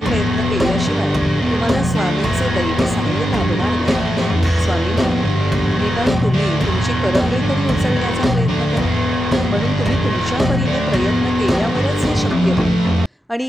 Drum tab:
CC |x---x---x---x---|x---x---x---x---|x---x---x---x---|x---x---x---x---|
SD |----o-------o---|----o-------o-o-|----o-------o---|----o-------o---|
T1 |----------------|----------------|----------------|----------------|
T2 |----------------|----------------|----------------|----------------|
FT |----------------|---------------o|----------------|----------------|
BD |o---o---o---o---|o---o---o---o---|o---o---o---o---|o---o---o---o---|

CC |x---x---x---x---|x---x-----------|
SD |----o-------o---|----o---o-------|
T1 |----------------|----------oo----|
T2 |----------------|------------o---|
FT |----------------|--------------oo|
BD |o---o---o---o---|o---o---o---o---|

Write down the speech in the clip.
प्रयत्न केल्याशिवाय तुम्हाला स्वामींचं दैवी सहाय्य लाभणार नाही. स्वामी म्हणतात निदान तुम्ही तुमची करंगळी तरी उचलण्याचा प्रयत्न करा. म्हणून तुम्ही तुमच्या परीने प्रयत्न केल्यावरच हे शक्य होईल. आणि